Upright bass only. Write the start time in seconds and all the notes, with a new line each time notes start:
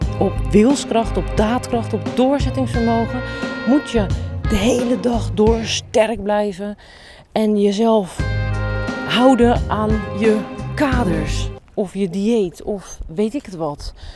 0.02 G#1
0.36 G1
1.04 G1
1.57 muted upright bass stroke
1.72 G#1
2.40 A#1
3.95 A#1
4.10 F2
5.13 G#1
8.20 G#1
9.41 G1
9.56 D#2
10.59 C2
10.93 G#1
11.27 G1